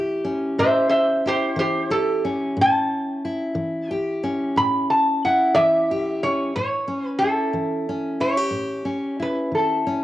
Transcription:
Already playing: steel-string acoustic guitar E3 E4 G4
0.25 steel-string acoustic guitar C#4
0.58 steel-string acoustic guitar A2, resonator guitar played with a steel bar C5 E5
0.89 resonator guitar played with a steel bar C5 E5
1.26 steel-string acoustic guitar E4, resonator guitar played with a steel bar G4 C5
1.56 steel-string acoustic guitar E3, resonator guitar played with a steel bar G4 C5
1.90 steel-string acoustic guitar G4, resonator guitar played with a steel bar A4
2.25 steel-string acoustic guitar C#4
2.57 steel-string acoustic guitar A2
2.61 resonator guitar played with a steel bar A5
3.25 steel-string acoustic guitar E4
3.55 steel-string acoustic guitar E3
3.89 steel-string acoustic guitar G4, resonator guitar played with a steel bar G5
4.24 steel-string acoustic guitar C#4
4.56 steel-string acoustic guitar A2, resonator guitar played with a steel bar B5
4.90 resonator guitar played with a steel bar A5
5.25 steel-string acoustic guitar E4, resonator guitar played with a steel bar F#5
5.55 steel-string acoustic guitar E3, resonator guitar played with a steel bar E5
5.91 steel-string acoustic guitar G4
6.23 steel-string acoustic guitar C#4, resonator guitar played with a steel bar C#5
6.56 steel-string acoustic guitar A2, resonator guitar played with a steel bar C#5
6.88 steel-string acoustic guitar C#4
7.07 resonator guitar played with a steel bar B4
7.18 steel-string acoustic guitar E4, resonator guitar played with a steel bar A4
7.53 steel-string acoustic guitar E3
7.89 steel-string acoustic guitar C#4
8.20 steel-string acoustic guitar E4, resonator guitar played with a steel bar C#5
8.37 steel-string acoustic guitar G4
8.51 steel-string acoustic guitar A2
8.85 steel-string acoustic guitar C#4
9.20 steel-string acoustic guitar E4, resonator guitar played with a steel bar B4
9.52 steel-string acoustic guitar E3, resonator guitar played with a steel bar A4
9.87 steel-string acoustic guitar C#4

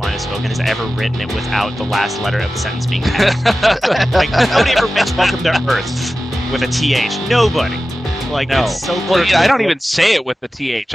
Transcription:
0.03 picked electric bass E1, overdriven electric guitar E2 B2 E3, kick, closed hi-hat
0.35 picked electric bass E1, overdriven electric guitar E2 B2, closed hi-hat
0.51 picked electric bass E1, overdriven electric guitar E2 B2
0.66 picked electric bass A#1, overdriven electric guitar A#2 F3, snare, closed hi-hat
0.82 picked electric bass E1, overdriven electric guitar E2 B2
0.97 picked electric bass E1, overdriven electric guitar E2 B2, closed hi-hat
1.13 picked electric bass E1, overdriven electric guitar E2 B2
1.28 picked electric bass E1, overdriven electric guitar E2 B2 E3, kick, closed hi-hat
1.60 picked electric bass E1, overdriven electric guitar E2 B2, closed hi-hat
1.75 picked electric bass E1, overdriven electric guitar E2 B2
1.92 picked electric bass G1, overdriven electric guitar G2 D3 G3, snare, closed hi-hat
2.23 picked electric bass E1, overdriven electric guitar E2 B2, closed hi-hat
2.39 picked electric bass E1, overdriven electric guitar E2 B2 E3, kick
2.55 kick, closed hi-hat
2.71 picked electric bass E1, overdriven electric guitar E2 B2
2.85 picked electric bass E1, overdriven electric guitar E2 B2, closed hi-hat
3.01 picked electric bass G1, overdriven electric guitar G2 D3, kick
3.17 picked electric bass E1, overdriven electric guitar E2 B2, snare, closed hi-hat
3.49 picked electric bass B1, overdriven electric guitar B2 F#3, kick, closed hi-hat
3.64 muted picked electric bass stroke, muted overdriven electric guitar stroke, muted distorted electric guitar stroke
3.81 closed hi-hat
3.96 picked electric bass E1, overdriven electric guitar E2 B2
4.11 picked electric bass D2, overdriven electric guitar D3 A3, kick, closed hi-hat
4.27 picked electric bass E1, overdriven electric guitar E2 B2
4.42 picked electric bass B1, overdriven electric guitar B2 F#3, snare, closed hi-hat
4.59 picked electric bass G1, overdriven electric guitar G2 D3 G3, kick
4.76 closed hi-hat
5.05 picked electric bass E1, overdriven electric guitar E2 B2 E3, kick, closed hi-hat
5.36 picked electric bass E1, overdriven electric guitar E2 B2, closed hi-hat
5.53 picked electric bass E1, overdriven electric guitar E2 B2
5.67 picked electric bass A#1, overdriven electric guitar A#2 F3, snare, closed hi-hat
5.83 picked electric bass E1, overdriven electric guitar E2 B2
5.99 picked electric bass E1, overdriven electric guitar E2 B2, closed hi-hat
6.15 picked electric bass E1, overdriven electric guitar E2 B2
6.31 picked electric bass E1, overdriven electric guitar E2 B2 E3, kick, closed hi-hat
6.63 picked electric bass E1, overdriven electric guitar E2 B2, closed hi-hat
6.78 picked electric bass E1, overdriven electric guitar E2 B2
6.94 picked electric bass G1, overdriven electric guitar G2 D3 G3, snare, closed hi-hat
7.26 picked electric bass E1, overdriven electric guitar E2 B2, closed hi-hat
7.41 picked electric bass E1, overdriven electric guitar E2 B2 E3, kick
7.58 kick, closed hi-hat
7.73 picked electric bass E1, overdriven electric guitar E2 B2
7.89 picked electric bass E1, overdriven electric guitar E2 B2, closed hi-hat
8.04 picked electric bass G1, overdriven electric guitar G2 D3, kick
8.20 picked electric bass E1, overdriven electric guitar E2 B2, snare, closed hi-hat
8.51 picked electric bass B1, overdriven electric guitar B2 F#3, kick, closed hi-hat
8.67 muted overdriven electric guitar stroke, muted picked electric bass stroke, muted distorted electric guitar stroke
8.82 picked electric bass G1, overdriven electric guitar G2 D3 G3, snare, closed hi-hat
9.00 snare
9.14 picked electric bass D2, overdriven electric guitar D3 A3, closed hi-hat, high tom
9.30 picked electric bass E1, overdriven electric guitar E2 B2, high tom
9.45 picked electric bass D2, overdriven electric guitar D3 A3, closed hi-hat, mid tom

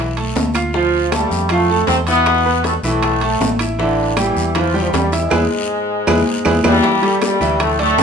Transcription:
Already playing: fingered electric bass B1, grand piano E3 E4 E5
0.17 grand piano A3 A4 A5, high conga, high timbale
0.35 fingered electric bass D2, high bongo, low bongo, high conga, low timbale, short guiro
0.54 grand piano F4 F5 F6, high bongo, high conga, high timbale, short guiro, claves
0.73 trombone section F3 F4, grand piano F3 F4 F5, high bongo, long guiro
0.93 high conga
1.12 trombone section G2 G3, grand piano A3 A4 A5, high bongo, high conga, high timbale, low timbale, short guiro, claves
1.31 fingered electric bass F2, high conga, short guiro
1.49 trombone section A2 A3, grand piano F3 F4 F5, high bongo, high conga, low conga, high timbale, long guiro, claves
1.70 grand piano A3 A4 A5, high conga
1.87 fingered electric bass E2, trombone section C3 C4, high bongo, low bongo, high conga, high timbale, low timbale, short guiro
2.07 trombone section B2 B3, grand piano E4 E5 E6, high conga, high timbale, short guiro
2.26 high bongo, high conga, high timbale, long guiro, claves
2.45 grand piano B3 B4 B5, high bongo, high conga
2.64 trombone section A2 A3, high bongo, high conga, high timbale, low timbale, short guiro
2.83 fingered electric bass B1, trombone section A2 A3, grand piano E3 E4 E5, high bongo, high conga, short guiro
3.02 high bongo, high conga, high timbale, long guiro, claves
3.21 grand piano A3 A4 A5, high conga, high timbale
3.40 fingered electric bass A1, high bongo, low bongo, high conga, low timbale, short guiro
3.59 grand piano E4 E5 E6, high bongo, high conga, high timbale, short guiro, claves
3.79 trombone section D3 D4, grand piano E3 E4 E5, high bongo, high conga, long guiro
3.99 high conga
4.17 trombone section E3 E4, grand piano G3 G4 G5, high bongo, high conga, high timbale, low timbale, short guiro, claves
4.36 fingered electric bass E2, high conga, short guiro
4.55 grand piano E3 E4 E5, trombone section F3 F4, high bongo, high conga, low conga, high timbale, long guiro, claves
4.74 trombone section G2 G3, grand piano G3 G4 G5, high conga, low conga
4.82 trombone section F3
4.90 fingered electric bass E2, trombone section G2 G3, short guiro
4.94 high bongo, low bongo, high conga, high timbale, low timbale
5.12 trombone section G#2 G#3, grand piano E4 E5 E6, high conga, high timbale, short guiro
5.30 fingered electric bass E2, grand piano E4 G#4 B4, low bongo, high conga, high timbale, long guiro, claves
6.07 fingered electric bass E2, grand piano E4 G#4 B4, low bongo, high conga, high timbale, long guiro, claves
6.45 fingered electric bass E2, grand piano E4 G#4 B4, low bongo, high conga, high timbale, long guiro, claves
6.64 fingered electric bass E2, trombone section G2 G3, grand piano E4 G#4 B4, low bongo, high conga, high timbale, long guiro, claves
6.83 grand piano E3 E4 E5, high bongo, high conga, high timbale, long guiro
7.02 grand piano G3 G4 A4, high bongo, high timbale
7.21 trombone section G2 G3, high bongo, high conga, high timbale, low timbale, short guiro, claves
7.41 fingered electric bass D2, grand piano E3 E4 E5, short guiro
7.60 trombone section A2 A3, high bongo, high conga, low conga, high timbale, long guiro, claves
7.79 trombone section A2 A3, grand piano A3 A4 D5, high bongo, high conga, low conga, high timbale
7.98 fingered electric bass G1, high bongo, low bongo, high conga, low timbale, short guiro

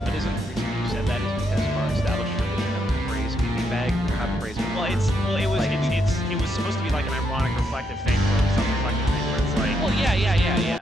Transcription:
0.06 fingered electric bass G1, distorted electric guitar G2, kick, closed hi-hat
0.22 snare
0.36 muted fingered electric bass stroke, muted distorted electric guitar stroke, closed hi-hat
0.56 fingered electric bass A#1, distorted electric guitar A#2, snare, closed hi-hat
0.86 fingered electric bass G1, distorted electric guitar G2, harmonica A4, closed hi-hat
1.07 fingered electric bass G2, distorted electric guitar G3, harmonica B4, kick, closed hi-hat
1.27 harmonica D5
1.37 fingered electric bass G1, distorted electric guitar G2, harmonica E5, closed hi-hat
1.56 fingered electric bass D2, distorted electric guitar D3, snare, closed hi-hat
1.87 fingered electric bass G1, distorted electric guitar G2, closed hi-hat
1.91 harmonica D5
2.06 fingered electric bass F2, distorted electric guitar F3, kick, closed hi-hat
2.11 harmonica D5
2.25 harmonica D5, snare
2.38 fingered electric bass G2, distorted electric guitar G3, kick, closed hi-hat
2.45 harmonica B4
2.58 harmonica D4 G4 B4, snare, closed hi-hat
2.89 fingered electric bass C2, distorted electric guitar C3, kick, closed hi-hat
3.08 closed hi-hat
3.39 fingered electric bass A#1, distorted electric guitar A#2, kick, closed hi-hat
3.58 snare, closed hi-hat
3.88 fingered electric bass F2, distorted electric guitar F3, kick, closed hi-hat
4.06 fingered electric bass G1, distorted electric guitar G2, kick, closed hi-hat
4.38 muted fingered electric bass stroke, muted distorted electric guitar stroke, closed hi-hat
4.56 fingered electric bass A#1, distorted electric guitar A#2, snare, closed hi-hat
4.87 fingered electric bass G1, distorted electric guitar G2, closed hi-hat
4.93 harmonica A4
5.08 fingered electric bass G2, distorted electric guitar G3, harmonica B4, kick, closed hi-hat
5.26 harmonica D5
5.38 fingered electric bass G1, distorted electric guitar G2, harmonica E5, closed hi-hat
5.56 fingered electric bass D2, distorted electric guitar D3, snare, closed hi-hat
5.89 fingered electric bass G1, distorted electric guitar G2, closed hi-hat
6.07 fingered electric bass F2, distorted electric guitar F3, kick, closed hi-hat
6.25 snare
6.39 fingered electric bass G2, distorted electric guitar G3, kick, closed hi-hat
6.58 snare, closed hi-hat
6.88 fingered electric bass C2, distorted electric guitar C3, kick, closed hi-hat
7.08 harmonica B5, closed hi-hat
7.25 harmonica A5
7.39 fingered electric bass A#1, distorted electric guitar A#2, harmonica B5, kick, closed hi-hat
7.58 harmonica B5, kick, crash
7.74 harmonica G5
8.07 fingered electric bass G1, distorted electric guitar G2, kick, crash
8.39 kick, crash
8.57 fingered electric bass C2, distorted electric guitar C3, snare, crash
8.89 crash
9.07 fingered electric bass D2, distorted electric guitar D3, kick, crash
9.38 kick, crash
9.56 fingered electric bass F1, distorted electric guitar F2, snare, crash
9.86 fingered electric bass G1, distorted electric guitar G2, crash
10.06 fingered electric bass G1, distorted electric guitar G2, kick, crash
10.37 fingered electric bass F2, distorted electric guitar F3, kick, crash
10.54 muted fingered electric bass stroke, muted distorted electric guitar stroke, snare, crash

